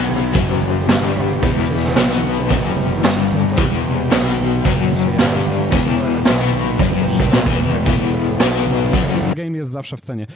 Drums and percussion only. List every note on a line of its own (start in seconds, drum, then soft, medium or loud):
0.09 low conga medium
0.35 kick loud
0.35 open hi-hat medium
0.35 low conga medium
0.62 high conga medium
0.62 low conga medium
0.89 snare loud
0.89 open hi-hat medium
1.17 high conga medium
1.17 low conga medium
1.43 kick loud
1.43 open hi-hat medium
1.57 high conga medium
1.84 snare soft
1.96 snare loud
1.96 open hi-hat medium
2.23 low conga medium
2.51 kick loud
2.51 open hi-hat medium
2.51 low conga medium
2.77 high conga medium
2.77 low conga medium
3.04 snare loud
3.04 open hi-hat soft
3.31 high conga medium
3.31 low conga medium
3.45 high conga medium
3.58 kick loud
3.58 open hi-hat medium
3.71 high conga medium
4.12 snare loud
4.12 open hi-hat soft
4.38 low conga medium
4.65 kick medium
4.65 open hi-hat medium
4.65 low conga medium
4.92 high conga medium
4.92 low conga medium
5.19 snare loud
5.19 open hi-hat medium
5.47 high conga medium
5.47 low conga medium
5.60 high conga medium
5.72 kick loud
5.72 open hi-hat medium
6.25 snare loud
6.25 open hi-hat medium
6.52 low conga medium
6.79 kick loud
6.79 open hi-hat medium
6.79 low conga medium
6.92 high conga medium
7.06 high conga medium
7.06 low conga medium
7.20 kick medium
7.33 snare loud
7.33 open hi-hat medium
7.46 kick medium
7.61 high conga medium
7.61 low conga medium
7.73 high conga medium
7.86 kick loud
7.86 open hi-hat medium
8.00 high conga medium
8.40 snare loud
8.40 open hi-hat medium
8.66 low conga medium
8.93 kick medium
8.93 open hi-hat medium
8.93 low conga medium
9.19 high conga medium
9.19 low conga medium